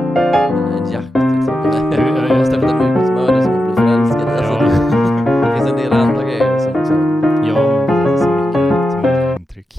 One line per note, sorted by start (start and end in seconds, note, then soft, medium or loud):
0.00 0.45 D3 medium
0.00 0.46 F3 medium
0.00 0.46 C4 medium
0.16 0.32 F4 medium
0.16 0.32 C5 medium
0.16 0.32 D5 medium
0.16 0.32 F5 medium
0.33 0.43 G#4 medium
0.33 0.43 D5 medium
0.33 0.43 F5 medium
0.33 0.43 G#5 loud
0.49 0.96 G2 medium
0.49 0.96 F3 medium
0.49 0.96 B3 medium
1.15 1.42 C3 medium
1.15 1.42 C4 medium
1.15 1.42 C5 medium
1.47 1.61 D#3 medium
1.47 1.61 D#4 medium
1.47 1.61 G4 medium
1.64 1.91 D#3 medium
1.64 1.91 D#4 medium
1.64 1.91 G4 medium
1.97 2.24 D#3 medium
1.97 2.24 D#4 medium
1.97 2.24 G4 medium
2.30 2.57 C3 medium
2.30 2.57 C4 medium
2.30 2.57 C5 medium
2.62 2.76 D#3 medium
2.62 2.76 D#4 medium
2.62 2.76 G4 medium
2.79 2.93 C3 medium
2.79 2.93 C4 medium
2.79 2.93 C5 medium
2.95 3.22 F#3 medium
2.95 3.22 F#4 medium
2.95 3.23 A4 medium
3.28 3.42 C3 medium
3.28 3.42 C4 medium
3.28 3.42 C5 medium
3.44 3.71 F#3 medium
3.44 3.72 F#4 medium
3.44 3.72 A4 medium
3.77 4.04 A#2 medium
3.77 4.04 A#3 medium
3.77 4.04 A#4 medium
4.10 4.24 D3 medium
4.10 4.24 D4 medium
4.10 4.24 F4 medium
4.26 4.53 D3 medium
4.26 4.54 D4 medium
4.26 4.54 F4 medium
4.59 4.87 D3 medium
4.59 4.86 D4 medium
4.59 4.87 F4 medium
4.92 5.19 A#2 medium
4.92 5.19 A#3 medium
4.92 5.19 A#4 medium
5.26 5.39 C#3 medium
5.26 5.39 C#4 medium
5.26 5.39 F4 medium
5.42 5.55 A#2 medium
5.42 5.56 A#3 medium
5.42 5.56 A#4 medium
5.58 5.85 C#3 medium
5.58 5.86 C#4 medium
5.58 5.86 D#4 medium
5.91 6.05 A#2 medium
5.91 6.05 A#3 medium
5.91 6.05 A#4 medium
6.07 6.34 C#3 medium
6.07 6.35 C#4 medium
6.07 6.35 D#4 medium
6.40 6.67 C3 medium
6.40 6.67 C4 medium
6.40 6.68 C5 medium
6.74 6.87 D#3 medium
6.74 6.87 D#4 medium
6.74 6.88 F4 medium
6.90 7.17 D#3 medium
6.90 7.17 D#4 medium
6.90 7.17 F4 medium
7.22 7.49 D#3 medium
7.22 7.50 D#4 medium
7.22 7.50 F4 medium
7.55 7.82 C#3 medium
7.55 7.82 C#4 medium
7.55 7.83 C#5 medium
7.88 8.02 F3 medium
7.88 8.02 F4 medium
7.88 8.02 G#4 medium
8.05 8.18 C#3 medium
8.05 8.18 C#4 medium
8.05 8.18 C#5 medium
8.20 8.48 F3 medium
8.20 8.48 F4 medium
8.20 8.48 G#4 medium
8.54 8.67 C#3 medium
8.54 8.68 C#4 medium
8.54 8.68 C#5 medium
8.70 8.97 F3 medium
8.70 8.97 F4 medium
8.70 8.98 G#4 medium
9.04 9.30 C3 medium
9.04 9.31 C4 medium
9.04 9.31 C5 medium